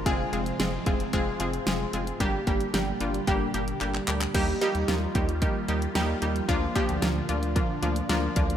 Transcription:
<<
  \new Staff \with { instrumentName = "Synth pluck" } { \time 4/4 \key ees \major \tempo 4 = 112 <aes c' f' aes'>8 <aes c' f' aes'>8 <aes c' f' aes'>8 <aes c' f' aes'>8 <aes c' f' aes'>8 <aes c' f' aes'>8 <aes c' f' aes'>8 <aes c' f' aes'>8 | <g bes d' g'>8 <g bes d' g'>8 <g bes d' g'>8 <g bes d' f'>8 <g bes d' g'>8 <g bes d' g'>8 <g bes d' g'>8 <g bes d' g'>8 | <g bes ees' g'>8 <g bes ees' g'>8 <g bes ees' f'>8 <g bes ees' g'>8 <g bes ees' g'>8 <g bes ees' g'>8 <g bes ees' g'>8 <g bes ees' g'>8 | <f bes d' f'>8 <f bes d' g'>8 <f bes d' f'>8 <f bes d' f'>8 <f bes d' f'>8 <f bes d' f'>8 <f bes d' f'>8 <f bes d' f'>8 | }
  \new Staff \with { instrumentName = "Analog synth pad" } { \clef bass \time 4/4 \key ees \major << { f'1 | g'1 | f'1~ | f'1 | } \\ { <aes, c f c'>1 | <bes, d g d'>1 | <ees f g bes>1 | <bes, d d'>1 | } >> }
  \new Staff \with { instrumentName = "Analog synth bass" } { \clef bass \time 4/4 \key ees \major f,,8 f,,8 f,,8 f,,8 f,,8 f,,8 f,,8 f,,8 | g,,8 g,,8 g,,8 g,,8 g,,8 g,,8 g,,8 d,8 | ees,8 r16 ees,16 ees,8 ees,8. r16 ees,8 ees,8 ees,8 | d,8 r16 d,16 d,8 d,8. r16 d,8 d,8 d,8 | }
  \new DrumStaff \with { instrumentName = "Drums" } \drummode { \time 4/4 <hh bd>8 hh16 hh16 <hh sn>8 <hh bd>16 hh16 <hh bd>8 hh16 hh16 <hh sn>8 hh16 hh16 | <hh bd>8 <hh bd>16 hh16 <hh sn>8 hh16 hh16 <hh bd>8 hh16 hh16 <hc hh>16 hc16 <hc hh>16 <hc hh>16 | <cymc hh bd>8 hh16 hh16 <hh sn>8 <hh bd>16 hh16 <hh bd>8 hh16 hh16 <hh sn>8 hh16 hh16 | <hh bd>8 <hh bd>16 hh16 <hh sn>8 hh16 hh16 <hh bd>8 hh16 hh16 <hh sn>8 <hh bd>16 hh16 | }
>>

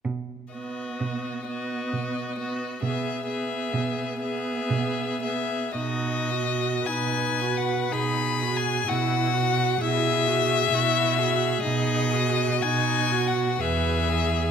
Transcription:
<<
  \new Staff \with { instrumentName = "Violin" } { \time 3/4 \key b \major \tempo 4 = 63 r8 dis''4 dis''4 dis''8 | e''8 e''4 e''4 e''8 | dis''4 \tuplet 3/2 { gis''4 fis''8 b''4 gis''8 } | fis''4 e''2 |
dis''4 \tuplet 3/2 { gis''4 fis''8 } e''4 | }
  \new Staff \with { instrumentName = "Violin" } { \time 3/4 \key b \major r8 fis'4 fis'4 fis'8 | gis'8 gis'4 gis'4 gis'8 | fis'4 b'4 gis'4 | fis'4 gis'4 fis'8 gis'8~ |
gis'4 fis'4 gis'4 | }
  \new Staff \with { instrumentName = "Viola" } { \time 3/4 \key b \major r8 b4 b4 b8 | b8 b4 b4 b8 | dis'8 fis'8 dis'8 fis'8 dis'8 fis'8 | e'8 fis'8 e'8 fis'8 e'8 fis'8 |
dis'8 fis'8 dis'8 fis'8 b'8 gis'8 | }
  \new Staff \with { instrumentName = "Cello" } { \clef bass \time 3/4 \key b \major b,4 b,4 b,4 | b,4 b,4 b,4 | b,4 b,4 b,4 | b,4 b,4 b,4 |
b,4 b,4 e,4 | }
>>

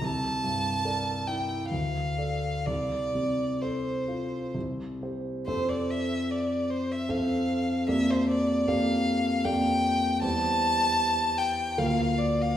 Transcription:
<<
  \new Staff \with { instrumentName = "Violin" } { \time 3/4 \key f \major \tempo 4 = 74 a''4. g''8 f''4 | d''4 c''4 r4 | c''16 d''16 e''8 d''8 c''16 e''16 f''4 | e''16 c''16 d''8 f''4 g''4 |
a''4. g''8 f''8 d''16 f''16 | }
  \new Staff \with { instrumentName = "Grand piano" } { \time 3/4 \key f \major c,8 g,8 <bes' d''>8 e'8 d,8 <a' d''>8 | c,8 c8 <a' c''>8 f'8 c,8 <g' c''>8 | <f, c' a' c''>2 <f, c' a' c''>4 | <f, bes g' d''>4 <f, bes g' d''>4 <f, bes g' d''>4 |
<e, g g' c''>2 <d, bes f' bes'>4 | }
>>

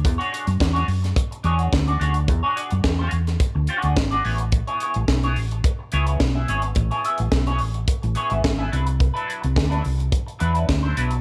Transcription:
<<
  \new Staff \with { instrumentName = "Clean electric guitar" } { \time 4/4 \key a \major \tempo 4 = 107 r16 <d' fis' gis' cis''>16 <d' fis' gis' cis''>16 r8 <d' fis' gis' cis''>16 r4 <d' fis' gis' cis''>16 <d' fis' gis' cis''>16 r16 <d' fis' gis' d''>16 <d' fis' gis' cis''>16 r16 | r16 <d' fis' gis' cis''>16 <d' fis' gis' d''>16 r8 <d' fis' gis' cis''>16 r4 <d' fis' gis' cis''>16 <d' fis' gis' d''>16 r16 <d' fis' gis' d''>16 <b e' gis' cis''>16 r16 | r16 <b e' gis' cis''>16 <b e' gis' cis''>16 r8 <b e' gis' cis''>16 r4 <b e' gis' cis''>16 <b e' gis' cis''>16 r16 <b e' gis' e''>16 <b e' gis' cis''>16 r16 | r16 <b e' gis' cis''>16 <b e' gis' e''>16 r8 <b e' gis' cis''>16 r4 <b e' gis' cis''>16 <b e' gis' e''>16 r16 <b e' gis' e''>16 <fis d' e' b'>16 r16 |
r16 <fis d' e' b'>16 <fis d' e' b'>16 r8 <fis d' e' b'>16 r4 <fis d' e' b'>16 <fis d' e' b'>16 r16 <fis d' e' c''>16 <fis d' e' b'>16 r16 | }
  \new Staff \with { instrumentName = "Fingered electric bass" } { \clef bass \time 4/4 \key a \major e,16 r8 fis,16 e,8 fis,8 r8 e,8 d,8 d,8 | e,16 r8 fis,16 e,8 e,8 r16 d,16 r16 d,16 gis,,8 a,,8~ | a,,16 r8 a,,16 b,,8 a,,8 r8 cis,8 b,,8 gis,,8 | a,,16 r8 a,,16 b,,8 a,,8 r16 a,,16 r16 gis,,16 gis,,8 c,8~ |
c,16 r8 c,16 d,8 c,8 r8 e,8 d,8 b,,8 | }
  \new DrumStaff \with { instrumentName = "Drums" } \drummode { \time 4/4 <hh bd>16 hh16 hh16 hh16 <bd sn>16 hh16 hho16 <hh sn>16 <hh bd>16 hh16 hh16 hh16 <bd sn>16 hh16 hh16 hh16 | <hh bd>8 hh16 hh16 <bd sn>8 hh16 <hh sn>16 <hh bd>8 hh16 hh16 <bd sn>16 hh16 hho16 hh16 | <hh bd>16 hh16 hh16 hh16 <bd sn>16 hh16 hho16 hh16 <hh bd>8 hh16 hh16 <bd sn>8 hh16 hh16 | <hh bd>16 hh16 hh16 hh16 <bd sn>16 hh16 hho16 hh16 <hh bd>16 hh16 hh16 hh16 <bd sn>8 hh16 hh16 |
<hh bd>16 hh16 hh16 hh16 <bd sn>16 hh16 hho16 hh16 <hh bd>16 hh16 hh16 hh16 <bd sn>8 hh16 hh16 | }
>>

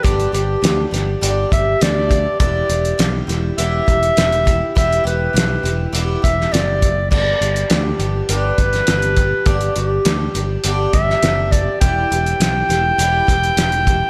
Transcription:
<<
  \new Staff \with { instrumentName = "Clarinet" } { \time 4/4 \key g \major \tempo 4 = 102 g'8 g'4. r8 e''8 d''4 | d''4. r8 e''2 | e''8 b'4. r8 e''8 d''4 | d''4. r8 b'2 |
g'8 g'4. r8 e''4 d''8 | g''1 | }
  \new Staff \with { instrumentName = "Twelve-string acoustic guitar" } { \time 4/4 \key g \major <g, d g b d' g'>8 <g b d' g'>8 <g b d' g'>8 <g b d' g'>8 <g, d g b d' g'>8 <g b d' g'>8 <g b d' g'>8 <g b d' g'>8 | <e g b e' g'>8 <b e' g'>8 <g b e' g'>8 <b e' g'>8 <e g b e' g'>8 <b e' g'>8 <g b e' g'>8 <b e' g'>8 | <e g b e' g'>8 <b e' g'>8 <g b e' g'>8 <b e' g'>8 <e g b e' g'>8 <b e' g'>8 <g b e' g'>8 <b e' g'>8 | <g, d g b d' g'>8 <g b d' g'>8 <g b d' g'>8 <g b d' g'>8 <g, d g b d' g'>8 <g b d' g'>8 <g b d' g'>8 <g b d' g'>8 |
<g, d g b d' g'>8 <g b d' g'>8 <g b d' g'>8 <g b d' g'>8 <g, d g b d' g'>8 <g b d' g'>8 <g b d' g'>8 <g b d' g'>8 | <e g b e' g'>8 <b e' g'>8 <g b e' g'>8 <b e' g'>8 <e g b e' g'>8 <b e' g'>8 <g b e' g'>8 <b e' g'>8 | }
  \new Staff \with { instrumentName = "Picked electric bass" } { \clef bass \time 4/4 \key g \major g,,8 g,,8 d,8 g,,8 g,,8 g,,8 d,4 | e,,8 e,,8 b,,8 e,,8 e,,8 e,,8 e,,4 | e,,8 e,,8 b,,8 e,,8 e,,8 e,,8 fis,,4 | g,,8 g,,8 d,8 g,,8 g,,8 g,,8 g,,4 |
g,,8 g,,8 d,8 g,,8 g,,8 g,,8 fis,,4 | e,,8 e,,8 b,,8 e,,8 e,,8 e,,8 e,,4 | }
  \new DrumStaff \with { instrumentName = "Drums" } \drummode { \time 4/4 <hh bd>16 hh16 hh8 <hh sn>8 <hh sn>8 hh8 <hh bd>8 <hh sn>8 <hh bd>8 | <hh bd>8 hh16 hh16 <hh sn>8 <hh sn>8 hh8 <hh bd>16 hh16 <hh sn>16 hh16 <hh bd>8 | <hh bd>16 hh16 hh8 <hh sn>8 hh8 hh8 <hh bd>16 sn16 <hh sn>8 <hh bd>8 | <cymc bd>8 hh16 hh16 <hh sn>8 hh8 hh8 <hh bd>16 <hh sn>16 <hh sn>16 hh16 <hh bd>8 |
<hh bd>16 hh16 hh8 <hh sn>8 hh8 hh8 <hh bd>16 sn16 <hh sn>8 <hh bd>8 | <hh bd>8 hh16 hh16 <hh sn>8 <hh sn>8 hh8 <hh bd>16 hh16 <hh sn>16 hh16 <hh bd>8 | }
>>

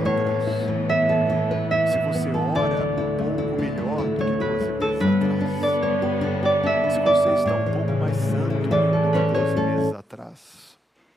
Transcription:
<<
  \new Staff \with { instrumentName = "Harp" } { \time 3/4 \key a \mixolydian \tempo 4 = 73 cis''4 e''4 e''4 | d''2 cis''16 b'8 a'16 | b'8. d''16 cis''8. d''16 e''8 d''8 | cis''4. d''8 b'16 cis''8. | }
  \new Staff \with { instrumentName = "Nylon-string guitar" } { \time 3/4 \key a \mixolydian << { r2. | r2. | r2. | r4. e''8 cis''16 b'16 a'8 | } \\ { a,16 e16 e'16 e16 b16 a'16 e16 b'16 e'16 e16 b16 a'16 | d16 a16 e'16 a16 e'16 d16 a16 e'16 a16 e'16 a16 d16 | g,16 d16 d'16 d16 b16 g'16 d16 g'16 d'16 d16 b16 g'16 | a,16 e16 cis16 e16 a16 e'16 e16 a'16 cis'16 e16 a16 e'16 | } >> }
  \new Staff \with { instrumentName = "String section" } { \clef bass \time 3/4 \key a \mixolydian <a, e b>2. | <d, a,>2. | <g, d b>2. | <a, cis e>2. | }
>>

